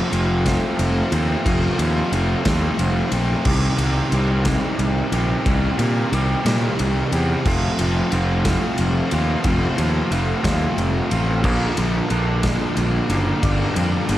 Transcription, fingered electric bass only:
0.12 0.56 F1 medium
0.79 1.01 F1 medium
1.12 1.34 D#2 medium
1.46 1.68 F1 loud
1.79 2.01 D#2 medium
2.12 2.34 F1 medium
2.46 2.67 D#2 loud
2.79 3.01 F1 medium
3.12 3.34 A#1 loud
3.45 3.67 C2 loud
3.78 4.00 C2 medium
4.12 4.56 C2 medium
4.79 5.01 C2 medium
5.12 5.34 A#1 loud
5.46 5.68 C2 medium
5.79 6.01 A#2 medium
6.12 6.34 C2 medium
6.45 6.67 A#2 loud
6.80 7.01 C2 medium
7.12 7.34 E2 medium
7.45 7.67 F1 medium
7.79 8.01 F1 medium
8.12 8.56 F1 loud
8.79 9.00 F1 medium
9.12 9.34 D#2 loud
9.45 9.66 F1 loud
9.78 10.00 D#2 medium
10.11 10.33 F1 medium
10.44 10.66 D#2 loud
10.77 10.99 F1 medium
11.12 11.44 A1 loud
11.44 11.66 A#1 loud
11.78 11.99 A#1 medium
12.11 12.54 A#1 medium
12.77 12.98 A#1 medium
13.09 13.31 F#1 loud
13.43 13.65 G1 medium
13.76 13.98 F2 medium
14.09 14.18 G1 loud

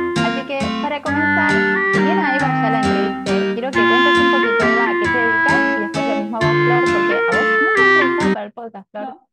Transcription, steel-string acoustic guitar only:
0.16 0.38 A#3 medium
0.16 0.38 C4 medium
0.16 0.39 F4 medium
0.60 0.82 A3 medium
0.60 0.83 C4 soft
0.60 0.83 F4 soft
1.06 1.40 G2 medium
1.49 1.72 G3 medium
1.49 1.72 A#3 soft
1.49 1.73 D4 medium
1.93 2.16 G3 soft
1.93 2.16 A#3 soft
1.93 2.17 D4 medium
2.39 2.73 D#3 medium
2.83 3.05 G3 medium
2.83 3.06 A#3 soft
2.83 3.06 D#4 medium
3.26 3.49 G3 medium
3.26 3.50 A#3 medium
3.26 3.50 D#4 medium
3.73 4.07 A#2 medium
4.15 4.38 A#3 medium
4.15 4.38 C4 medium
4.15 4.39 F4 medium
4.60 4.82 A#3 soft
4.60 4.83 C4 medium
4.60 4.83 F4 medium
5.04 5.39 A2 medium
5.48 5.72 A3 medium
5.48 5.72 C#4 medium
5.48 5.72 E4 soft
5.94 6.17 A3 medium
5.94 6.17 C#4 medium
5.94 6.17 E4 medium
6.41 6.75 D3 medium
6.86 7.08 A3 medium
6.86 7.08 D4 soft
6.86 7.09 F4 medium
7.32 7.53 A3 soft
7.32 7.53 D4 soft
7.32 7.54 F4 medium
7.77 8.10 C3 medium
8.20 8.35 G3 medium
8.20 8.35 C4 medium
8.20 8.35 D#4 medium

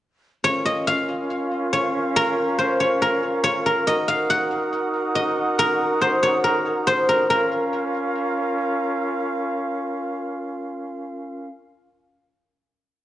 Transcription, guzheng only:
0.44 1.72 C#5 loud
0.66 2.44 D#5 medium
0.87 2.54 F5 medium
1.73 2.64 C#5 medium
2.16 3.01 A#4 loud
2.58 2.86 C5 medium
2.80 3.43 C#5 medium
3.02 3.65 A#4 medium
3.43 5.35 C#5 medium
3.66 5.58 A#4 medium
3.87 5.15 D#5 medium
4.08 4.36 F5 medium
4.30 5.90 F#5 medium
5.15 6.94 D#5 medium
5.59 6.43 A#4 loud
6.01 6.29 C5 medium
6.23 6.93 C#5 medium
6.44 7.08 A#4 medium
6.87 8.85 C5 medium
7.09 7.29 A#4 medium
7.30 9.42 A#4 medium

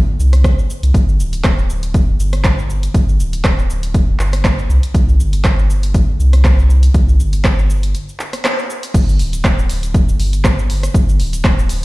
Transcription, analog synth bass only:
0.00 0.14 G1 medium
0.19 0.44 C2 medium
0.44 0.54 C2 medium
0.83 0.91 C2 medium
0.94 1.21 G1 loud
1.19 2.14 D1 loud
2.19 2.89 G1 medium
2.94 3.21 G1 medium
3.19 4.14 D1 loud
4.19 4.64 G1 medium
4.69 4.79 C2 loud
4.94 5.21 C2 loud
5.19 6.14 G1 loud
6.20 6.89 C2 medium
6.94 7.21 C2 loud
7.19 7.94 G1 medium
8.94 9.21 G1 loud
9.19 10.14 D1 loud
10.20 10.89 G1 medium
10.94 11.21 G1 loud
11.19 11.84 D1 loud

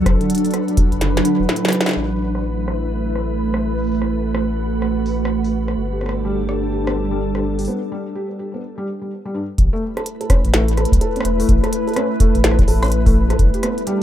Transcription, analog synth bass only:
0.06 0.17 F#1 loud
0.92 1.21 F#1 loud
1.40 1.46 E1 medium
1.97 5.76 A1 medium
5.77 7.68 G1 medium
9.58 9.69 A1 medium
10.45 10.86 A1 loud
10.92 10.99 B1 medium
11.25 11.44 E1 loud
11.49 11.60 A1 loud
12.35 12.64 A1 loud
12.68 13.35 A1 medium
13.39 13.50 G1 loud

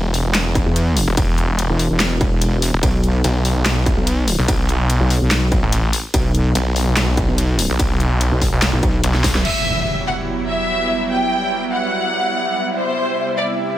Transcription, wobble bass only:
0.66 1.06 E2 loud
1.70 1.89 E1 loud
1.90 2.71 E1 loud
2.83 3.23 B1 medium
3.97 4.37 B1 loud
5.01 5.20 B1 loud
5.21 5.61 B1 loud
6.14 6.54 B1 medium
7.28 7.68 B1 loud
8.32 8.51 B1 loud
8.73 8.81 B1 loud
8.83 9.02 B1 loud
9.35 9.43 B1 medium

